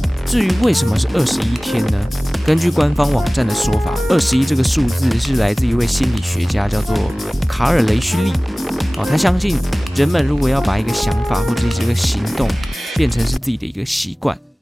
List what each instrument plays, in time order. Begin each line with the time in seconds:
Already playing: wobble bass F1
0.04 kick, closed hi-hat, shaker
0.17 closed hi-hat
0.27 open hi-hat, shaker
0.40 wobble bass D#1, closed hi-hat, shaker
0.50 wobble bass G#1, kick, snare, closed hi-hat
0.64 wobble bass F2, finger snap, closed hi-hat
0.73 muted trumpet A#4, snare, open hi-hat, shaker
0.87 closed hi-hat, shaker
0.96 wobble bass F1, kick, closed hi-hat, shaker
1.09 wobble bass G#1, snare
1.19 wobble bass F1, open hi-hat, shaker
1.34 shaker
1.42 wobble bass F1, kick, snare, closed hi-hat, shaker
1.56 finger snap, closed hi-hat
1.65 wobble bass F1, muted trumpet C5, open hi-hat, shaker
1.79 muted trumpet C5, closed hi-hat, shaker
1.88 wobble bass F1, kick, closed hi-hat, shaker
2.02 closed hi-hat
2.11 wobble bass F1, open hi-hat, shaker
2.25 closed hi-hat, shaker
2.34 wobble bass G#1, kick, snare, closed hi-hat, shaker
2.48 wobble bass F2, finger snap, closed hi-hat
2.58 open hi-hat, shaker
2.71 closed hi-hat, shaker
2.81 wobble bass F1, finger snap, kick, closed hi-hat
2.94 wobble bass F1
3.04 open hi-hat, shaker
3.17 wobble bass F1, muted trumpet F4, shaker
3.26 kick, snare, closed hi-hat
3.40 wobble bass G#1, closed hi-hat
3.50 muted trumpet G#4, open hi-hat, shaker
3.63 wobble bass F1, closed hi-hat, shaker
3.73 kick, closed hi-hat, shaker
3.87 closed hi-hat
3.96 muted trumpet A#4, open hi-hat, shaker
4.10 wobble bass D#1, closed hi-hat, shaker
4.19 wobble bass G#1, kick, snare, closed hi-hat, shaker
4.33 wobble bass F2, finger snap, closed hi-hat
4.42 snare, open hi-hat, shaker
4.55 closed hi-hat, shaker
4.65 wobble bass F1, kick, closed hi-hat, shaker
4.78 snare
4.88 wobble bass F2, open hi-hat, shaker
5.01 shaker
5.11 wobble bass F1, kick, snare, closed hi-hat, shaker
5.25 finger snap, closed hi-hat
5.34 open hi-hat, shaker
5.48 closed hi-hat, shaker
5.58 wobble bass F1, kick, closed hi-hat
5.71 closed hi-hat
5.81 wobble bass F1, open hi-hat, shaker
5.94 closed hi-hat, shaker
6.03 wobble bass G#1, kick, snare, closed hi-hat
6.17 wobble bass F2, finger snap, closed hi-hat
6.27 open hi-hat, shaker
6.40 closed hi-hat, shaker
6.50 wobble bass F1, finger snap, kick, closed hi-hat
6.63 wobble bass F1
6.73 open hi-hat, shaker
6.87 wobble bass F1, muted trumpet F4, shaker
6.96 kick, snare, closed hi-hat, shaker
7.10 wobble bass G#1, closed hi-hat
7.19 open hi-hat, shaker
7.33 wobble bass F1, closed hi-hat, shaker
7.42 kick, closed hi-hat, shaker
7.56 closed hi-hat
7.65 open hi-hat, shaker
7.78 wobble bass D#1, closed hi-hat, shaker
7.88 wobble bass G#1, kick, snare, closed hi-hat, shaker
8.02 wobble bass F2, finger snap, closed hi-hat
8.11 muted trumpet A#4, snare, open hi-hat, shaker
8.25 closed hi-hat, shaker
8.34 wobble bass F1, kick, closed hi-hat, shaker
8.48 wobble bass G#1, snare
8.57 wobble bass F1, open hi-hat, shaker
8.71 shaker
8.80 wobble bass F1, kick, snare, closed hi-hat, shaker
8.94 finger snap, closed hi-hat
9.04 wobble bass F1, muted trumpet C5, open hi-hat, shaker
9.17 muted trumpet C5, closed hi-hat, shaker
9.27 wobble bass F1, kick, closed hi-hat, shaker
9.40 closed hi-hat
9.50 wobble bass F1, open hi-hat, shaker
9.63 closed hi-hat, shaker
9.73 wobble bass G#1, kick, snare, closed hi-hat, shaker
9.87 wobble bass F2, finger snap, closed hi-hat
9.96 open hi-hat, shaker
10.10 closed hi-hat, shaker
10.19 wobble bass F1, finger snap, kick, closed hi-hat
10.33 wobble bass F1
10.42 open hi-hat, shaker
10.56 wobble bass F1, muted trumpet F4, shaker
10.65 kick, snare, closed hi-hat
10.79 wobble bass G#1, closed hi-hat
10.88 muted trumpet G#4, open hi-hat, shaker
11.02 wobble bass F1, closed hi-hat, shaker
11.11 kick, closed hi-hat, shaker
11.25 closed hi-hat
11.35 muted trumpet A#4, open hi-hat, shaker
11.48 wobble bass D#1, closed hi-hat, shaker
11.57 wobble bass G#1, kick, snare, closed hi-hat, shaker
11.71 wobble bass F2, finger snap, closed hi-hat
11.80 finger snap, snare, open hi-hat, shaker
11.94 open hi-hat, shaker
12.03 wobble bass D#1, kick, closed hi-hat, reverse cymbal, shaker
12.17 snare
12.27 open hi-hat, shaker
12.40 wobble bass D#1, closed hi-hat, shaker
12.50 kick, snare, closed hi-hat
12.64 finger snap, closed hi-hat
12.73 open hi-hat, shaker
12.86 closed hi-hat, shaker
12.96 wobble bass F1, kick, closed hi-hat, shaker
13.10 closed hi-hat
13.19 wobble bass F1, open hi-hat, shaker
13.33 closed hi-hat, shaker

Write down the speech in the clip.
至于为什么是二十一天呢？根据官方网站的说法，二十一这个数字是来自一位心理学家，叫做卡尔雷须利。哦，他相信人们如果要把一个想法或者是一个行动变成是自己的一个习惯，